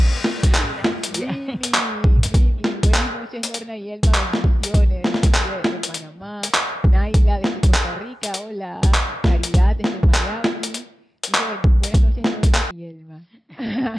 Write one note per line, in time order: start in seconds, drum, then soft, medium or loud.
0.24 snare soft
0.43 kick loud
0.43 closed hi-hat medium
0.54 clap loud
0.54 closed hi-hat medium
0.84 snare medium
1.03 closed hi-hat medium
1.14 closed hi-hat medium
1.63 closed hi-hat medium
1.74 clap loud
1.74 closed hi-hat medium
2.04 kick loud
2.23 closed hi-hat medium
2.34 kick loud
2.34 closed hi-hat medium
2.64 snare soft
2.83 kick loud
2.83 closed hi-hat medium
2.94 clap loud
2.94 closed hi-hat medium
3.43 closed hi-hat medium
3.54 closed hi-hat medium
4.03 kick loud
4.03 closed hi-hat medium
4.14 clap loud
4.14 closed hi-hat medium
4.33 snare soft
4.44 kick medium
4.63 closed hi-hat medium
4.74 kick loud
4.74 closed hi-hat medium
5.04 snare soft
5.14 snare soft
5.23 kick loud
5.23 snare soft
5.23 closed hi-hat medium
5.34 clap loud
5.34 closed hi-hat medium
5.64 snare soft
5.83 closed hi-hat medium
5.94 closed hi-hat medium
6.43 closed hi-hat medium
6.54 clap loud
6.54 closed hi-hat medium
6.84 kick loud
7.14 kick loud
7.14 closed hi-hat medium
7.44 snare soft
7.63 kick loud
7.63 closed hi-hat medium
7.74 clap loud
7.74 closed hi-hat medium
8.23 closed hi-hat medium
8.34 closed hi-hat medium
8.83 kick loud
8.83 closed hi-hat medium
8.94 clap loud
8.94 closed hi-hat medium
9.24 kick medium
9.24 snare soft
9.43 closed hi-hat medium
9.54 kick loud
9.54 closed hi-hat medium
9.84 snare soft
10.03 kick loud
10.14 clap loud
10.14 closed hi-hat medium
10.44 snare medium
10.63 closed hi-hat medium
10.74 closed hi-hat medium
11.23 closed hi-hat medium
11.34 clap loud
11.34 closed hi-hat medium
11.64 kick loud
11.83 closed hi-hat medium
11.94 kick loud
11.94 closed hi-hat medium
12.24 snare soft
12.43 kick loud
12.43 closed hi-hat medium
12.54 clap loud
12.54 closed hi-hat medium